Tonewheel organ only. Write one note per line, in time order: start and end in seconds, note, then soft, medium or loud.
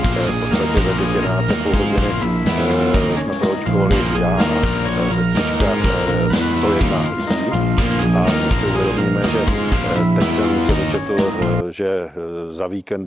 0.00 0.30 F4 loud
0.27 0.53 G#4 medium
0.51 0.97 A#4 medium
0.98 1.25 G#4 loud
1.23 1.74 A#4 loud
1.73 1.97 F4 medium
1.98 2.23 F4 medium
2.21 2.72 E4 loud
2.69 2.95 F4 medium
2.94 3.19 D#4 medium
3.16 3.42 C#4 medium
3.42 3.67 D#4 medium
3.65 4.16 F4 medium
4.14 4.40 G#4 medium
4.37 4.88 A#4 loud
4.85 5.12 C#5 loud
5.10 5.81 A#4 loud
5.82 6.33 A#4 loud
6.30 6.54 B4 medium
6.56 6.81 E4 medium
6.79 7.03 F4 medium
7.04 7.30 F4 medium
7.27 7.54 D#4 medium
7.52 8.03 F4 medium
7.99 8.26 G#4 medium
8.25 8.76 A#4 medium
8.74 8.97 G#4 loud
8.98 9.49 A#4 medium
9.47 9.70 F4 medium
9.71 9.94 F4 loud
9.95 10.46 E4 medium
10.44 10.69 F4 medium
10.68 10.91 D#4 medium
10.93 11.18 C#4 medium
11.17 11.42 D#4 medium
11.42 11.61 F4 medium